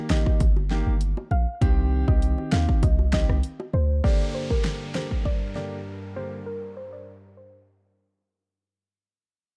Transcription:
0.10 0.25 A1 loud
0.10 0.38 D#3 medium
0.10 0.38 A#3 medium
0.10 0.38 G4 medium
0.10 0.21 D#5 medium
0.10 finger snap medium
0.10 snare loud
0.10 low bongo medium
0.26 kick medium
0.26 high bongo medium
0.40 0.83 G1 loud
0.40 kick loud
0.40 closed hi-hat medium
0.40 high bongo medium
0.56 high bongo medium
0.70 0.92 D#3 medium
0.70 0.92 A#3 medium
0.70 0.92 G4 medium
0.70 snare medium
0.87 1.14 G1 medium
1.01 closed hi-hat medium
1.17 high bongo medium
1.31 1.46 A#1 loud
1.31 1.43 F5 medium
1.31 low bongo medium
1.61 2.04 C2 loud
1.61 2.04 D#3 loud
1.61 2.04 C4 medium
1.61 2.04 G4 loud
1.61 kick loud
1.61 closed hi-hat medium
2.08 2.35 C2 medium
2.08 2.49 D#3 medium
2.08 2.49 C4 medium
2.08 2.49 G4 medium
2.08 2.18 D#5 medium
2.08 kick loud
2.08 high bongo medium
2.22 closed hi-hat medium
2.38 high bongo medium
2.52 2.67 D#2 medium
2.52 2.80 D#3 medium
2.52 2.80 C4 medium
2.52 2.81 G4 medium
2.52 2.64 F5 medium
2.52 finger snap medium
2.52 snare loud
2.52 low bongo medium
2.68 kick medium
2.68 high bongo medium
2.83 3.25 C2 loud
2.83 2.94 D#5 medium
2.83 kick loud
2.83 closed hi-hat medium
2.83 high bongo medium
2.99 high bongo medium
3.12 3.35 D#3 medium
3.12 3.35 C4 medium
3.12 3.35 G4 medium
3.12 3.25 D#5 medium
3.12 finger snap medium
3.12 kick loud
3.12 snare loud
3.29 3.42 C2 loud
3.29 cross-stick medium
3.43 closed hi-hat medium
3.60 high bongo medium
3.73 4.01 D2 loud
3.73 3.85 C5 medium
3.73 low bongo medium
4.04 8.85 G2 medium
4.04 4.46 D3 medium
4.04 8.85 G3 medium
4.04 4.46 A#3 medium
4.04 8.85 D4 medium
4.04 4.47 G4 loud
4.04 8.85 A#4 medium
4.04 4.15 D5 loud
4.04 kick loud
4.04 downlifter medium
4.35 4.46 C5 medium
4.50 4.91 D3 medium
4.50 4.91 A#3 medium
4.50 4.92 G4 medium
4.50 4.61 A#4 medium
4.50 kick medium
4.64 finger snap medium
4.64 snare loud
4.94 5.23 D3 medium
4.94 5.23 A#3 medium
4.94 5.23 G4 medium
4.94 5.06 C5 medium
4.94 finger snap medium
4.94 snare loud
5.11 kick medium
5.25 5.37 D5 medium
5.25 kick loud
5.55 5.77 D3 medium
5.55 5.77 A#3 medium
5.55 5.77 G4 medium
5.55 5.67 D5 medium
5.55 snare medium
6.16 6.38 D3 medium
6.16 6.38 A#3 medium
6.16 6.38 G4 medium
6.16 6.28 C5 medium
6.46 6.58 A#4 loud
6.77 6.88 C5 medium
6.93 7.03 D5 medium
7.37 7.49 C5 medium

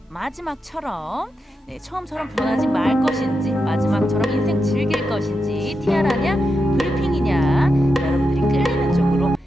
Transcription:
1.91 5.60 G#3 medium
1.91 5.60 D#4 medium
1.91 5.60 G4 medium
1.91 5.60 C5 medium
2.38 2.84 C4 medium
2.38 cross-stick medium
2.58 4.00 D#4 soft
2.85 4.19 C4 medium
3.08 cross-stick medium
4.01 5.51 G#3 medium
4.21 5.63 C4 soft
4.21 cross-stick medium
4.94 cross-stick loud
5.64 9.32 C#3 medium
5.64 9.32 C#4 medium
5.64 9.32 F4 medium
5.64 9.35 G#5 medium
5.87 7.37 G3 medium
6.10 cross-stick medium
6.80 cross-stick loud
7.96 cross-stick loud
8.42 9.35 G#3 soft
8.65 cross-stick medium
8.89 9.35 F3 medium

